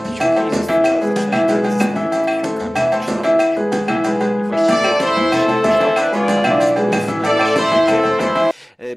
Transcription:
Already playing: A3 A4 C5
0.04 E2, high conga, maracas
0.20 E3 E4 E5, high conga, low conga, low agogo, claves, maracas
0.36 A3 A4 C5, low agogo, maracas
0.52 E2, high conga, low timbale, maracas
0.69 E3 E4 E5, high conga, low agogo, maracas
0.84 high conga, low agogo, claves, maracas
1.00 G#3 G#4 B4, high conga, maracas
1.16 high conga, low timbale, low agogo, maracas
1.32 B1 E3 E4 E5, low agogo, claves, maracas
1.48 G#3 G#4 B4, high conga, low agogo, maracas
1.64 G#3 G#4 B4, high conga, low agogo, maracas
1.79 A1, high conga, low timbale, low agogo, claves, maracas
1.96 E3 E4 E5, high conga, maracas
2.11 E3 E4 E5, high conga, low agogo, maracas
2.27 high conga, low agogo, claves, maracas
2.43 A3 A4 C5, high conga, low timbale, maracas
2.59 E2, high conga, maracas
2.75 E3 E4 E5, high conga, low conga, low agogo, claves, maracas
2.92 A3 A4 C5, high conga, low agogo, maracas
3.08 E2, high conga, low timbale, maracas
3.23 E3 E4 E5, high conga, low agogo, maracas
3.39 high conga, low agogo, claves, maracas
3.56 G#3 G#4 B4, high conga, maracas
3.72 high conga, low timbale, low agogo, maracas
3.88 B1 E3 E4 E5, high conga, low agogo, claves, maracas
4.04 G#3 G#4 B4, low agogo, maracas
4.20 G#3 G#4 B4, high conga, low agogo, maracas
4.52 E3 E4 E5
4.68 A1 E3 E4 A4 D5 E5, low agogo, maracas
4.84 A3 A4 C5, high conga, low agogo, claves, maracas
5.00 E4 C5, high conga, low timbale, maracas
5.16 E2 E3 E4 E5, maracas
5.32 C4 A4, high conga, low conga, low agogo, claves, maracas
5.48 A3 A4 C5, high conga, low conga, low agogo, maracas
5.64 E2 E3 C4 E4 A4 E5, high conga, low timbale, maracas
5.80 E3 E4 E5, high conga, low agogo, maracas
5.96 D4 B4, high conga, low agogo, claves, maracas
6.12 G#3 F4 G#4 B4 D5, high conga, maracas
6.28 high conga, low timbale, low agogo, maracas
6.44 B1 E3 D4 E5, high conga, low agogo, claves, maracas
6.60 high conga, low agogo, maracas
6.76 G#3 G#4 B4, low agogo, maracas
6.92 A1, high conga, low timbale, low agogo, claves, maracas
7.08 E3 E4 E5, high conga, maracas
7.24 E3 E4 A4 D5 E5, high conga, low agogo, maracas
7.39 A3 A4 C5, high conga, low agogo, claves, maracas
7.56 E4 C5, high conga, low timbale, maracas
7.71 E2 E3 E4 E5, high conga, maracas
7.88 C4 A4, high conga, low conga, low agogo, claves, maracas
8.03 A3 A4 C5, high conga, low conga, low agogo, maracas
8.19 E2 E3 E4 C5 E5, high conga, low timbale, maracas
8.35 E3 E4 E5, high conga, low agogo, maracas

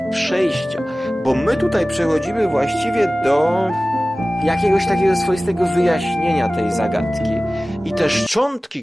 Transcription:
Already playing: F2 C3 A3 C4 E5
0.05 A3
0.27 C4 D5
0.54 C3
0.78 C4 C5
1.04 A3
1.27 D2 D5
1.55 A2
1.78 E4
2.03 C4
2.25 E4 F5
2.50 A2
2.74 E4
2.98 C4
3.22 E4
3.45 A2
3.69 E4 A5
3.93 C4
4.16 A#1 G5
4.41 F2
4.65 F4
4.87 A#3
5.10 F4
5.32 F2
5.56 F4 F5
5.80 A#3
6.02 F4 G5
6.25 F2
6.50 F4 F5
6.72 A#3
6.96 D2 E5
7.20 A2
7.44 F4
7.67 G3
7.90 F4 D5
8.13 A2

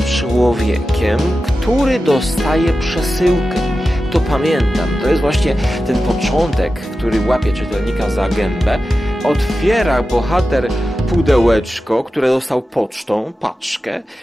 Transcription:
Already playing: C#3 G#3 B3 C#4 F4 A#4 C#5
0.00 C#2 G#3 B3 C#4 F4 G#4, closed hi-hat, tambourine
0.29 C#2 G#3 B3 C#4 F4 G#4, closed hi-hat
0.59 C#2 C#3 G#3 B3 C#4 F4 G#4, closed hi-hat
0.75 closed hi-hat
0.89 D#2 G#3 B3 C#4 F4 G#4, kick, closed hi-hat
1.18 C#2 G#3 B3 C#4 F4 G#4, snare, closed hi-hat, tambourine
1.48 F#1 F#2 C#3 E3 F#3 B3 C#4 E4 F#4 B4, kick, crash
1.79 closed hi-hat
2.08 F#3 B3 C#4 E4 F#4, closed hi-hat
2.23 F#1
2.37 F#1 F#2 C#3 F#3 B3 C#4 E4 F#4 G#4, snare, closed hi-hat, tambourine
2.67 F#1 F#3 B3 C#4 E4 F#4, kick, closed hi-hat
2.96 F#1 F#2 C#3 F#3 B3 C#4 E4 F#4, closed hi-hat
3.26 F#1 C#3 F#3 B3 C#4 E4 F#4, closed hi-hat
3.56 F#1 F#3 B3 C#4 E4 F#4, snare, closed hi-hat, tambourine
3.85 F#1 F#3 B3 C#4 E4 F#4, kick, closed hi-hat
4.14 G#1 G#2 D#3 F#3 G#3 B3 D#4 F#4 G#4 B4, kick, closed hi-hat
4.44 F#3 G#3 B3 D#4 F#4, closed hi-hat
4.60 G#1, kick
4.74 G#1 G#2 D#3 F#3 G#3 B3 D#4 F#4, snare, closed hi-hat, tambourine
5.04 G#1 F#3 G#3 B3 D#4 G#4, closed hi-hat
5.33 G#1 G#2 D#3 F#3 G#3 B3 D#4 G#4, kick, closed hi-hat
5.63 A#1 D#3 F#3 G#3 B3 D#4 F#4, kick, closed hi-hat
5.93 G#1 F#3 G#3 B3 D#4 F#4, snare
6.09 snare
6.23 F#1 F#3 G#3 B3 D#4 G#4, snare
6.38 snare
6.53 G#1 F#3 G#3 B3 D#4 F#4 G#4, kick, closed hi-hat
6.82 G#3 B3 D#4 F#4, closed hi-hat
6.98 G#1
7.12 G#1 G#3 B3 D#4 F#4, snare, closed hi-hat
7.42 G#1 G#3 B3 D#4 G#4, kick, closed hi-hat
7.71 G#1 G#3 B3 D#4 F#4 A#4, closed hi-hat
7.87 closed hi-hat
8.01 A#1 G#3 B3 D#4 F#4, closed hi-hat
8.31 G#1 G#3 B3 D#4 G#4, snare, closed hi-hat
8.60 F#1 G#3 B3 D#4 F#4 G#4, kick, closed hi-hat
8.90 G#1 G#3 B3 D#4 G#4, kick, closed hi-hat
9.20 G#3 B3 D#4 F#4, closed hi-hat
9.35 G#1, kick, closed hi-hat
9.49 G#1 G#3 B3 D#4 F#4, snare, closed hi-hat, tambourine
9.79 G#1 G#3 B3 D#4 F#4, closed hi-hat
10.09 G#1 G#3 B3 D#4 F#4, closed hi-hat
10.38 A#1 G#3 B3 D#4 F#4, kick, closed hi-hat
10.68 G#1 G#3 B3 D#4 F#4, snare
10.98 F#1 G#3 B3 D#4 F#4, mid tom
11.14 floor tom
11.28 G#1 F#3 G#3 B3 D#4 F#4 G#4 B4, kick, crash

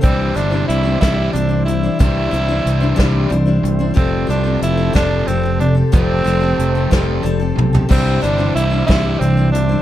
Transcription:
Already playing: G5
0.01 C2 C3 E3 G3 C4 D4 E4 C5 E5 D6, kick, closed hi-hat
0.34 G1 G3 D4 E4 C5, closed hi-hat
0.51 G3 D4 E4 C5
0.68 C2 E4, closed hi-hat
0.83 G3 D4 E4 C5
1.01 C2 C3 E3 G3 D4 E4 C5, kick, snare, closed hi-hat
1.33 C2 C3 E3 G3 D4 E4 C5, closed hi-hat
1.49 G3 D4 E4 C5
1.65 C3 E3 E4, closed hi-hat
1.83 G3 D4 E4 C5
1.99 C2 C3 E3 G3 D4 E4 C5 C6, kick, closed hi-hat
2.31 C2 G3 D4 E4 C5, closed hi-hat
2.48 G3 D4 E4 C5
2.66 C2, closed hi-hat
2.80 G3 D4 E4 C5
2.96 C2 C3 E3 G3 D4 E4 C5, kick, snare, closed hi-hat
3.30 C2 C3 E3 G3 D4 E4 C5, closed hi-hat
3.46 G3 D4 E4 C5
3.64 C2 C3 E3, closed hi-hat
3.79 G3 D4 E4 C5
3.94 F1 F2 C3 F3 G3 C4 G4 A4, kick, closed hi-hat
3.98 A5
4.27 C2 G3 C4 D4 G4 A4, closed hi-hat
4.44 C4 G4 A4
4.62 F1 E4, closed hi-hat
4.78 C4 G4 A4
4.93 F1 F2 C3 F3 G3 C4 D4 G4 A4, kick, snare, closed hi-hat
5.27 F1 F2 C3 G3 C4 G4 A4, closed hi-hat
5.43 C4 G4 A4
5.60 F2 C3 D4, closed hi-hat
5.75 C4 G4 A4
5.92 F1 F2 C3 F3 G3 C4 G4 A4, kick, closed hi-hat
6.24 F1 G3 C4 G4 A4, closed hi-hat
6.41 C4 G4 A4
6.59 F1, closed hi-hat
6.75 C4 G4 A4
6.91 F1 F2 C3 F3 G3 C4 G4 A4, kick, snare, closed hi-hat
7.23 F1 F2 C3 G3 C4 G4 A4, closed hi-hat
7.40 C4 G4 A4
7.56 B1 F2 C3, high tom
7.73 C4 G4 A4, floor tom
7.89 C2 C3 E3 G3 C4 D4 E4 C5 E5 G5 D6, kick, crash
8.22 G1 G3 D4 E4 C5, closed hi-hat
8.38 G3 D4 E4 C5
8.55 C2 E4, closed hi-hat
8.71 G3 D4 E4 C5
8.86 C2 C3 E3 G3 D4 E4 C5, kick, snare, closed hi-hat
9.19 C2 C3 E3 G3 C4 D4 E4, closed hi-hat
9.24 C5
9.37 G3 D4 E4 C5
9.52 C3 E3 D4, closed hi-hat
9.69 G3 D4 E4 C5

